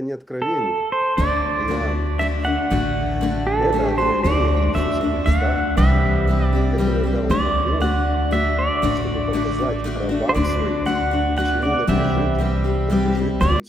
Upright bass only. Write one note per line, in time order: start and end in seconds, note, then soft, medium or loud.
1.18 2.56 D2 medium
2.71 4.09 A1 medium
4.24 4.70 D2 medium
4.76 5.19 E2 medium
5.27 5.70 D2 medium
5.77 7.15 C2 medium
7.30 8.67 D2 medium
8.83 10.20 A1 medium
10.36 11.73 D2 medium
11.88 13.25 C2 medium
13.41 13.60 D2 medium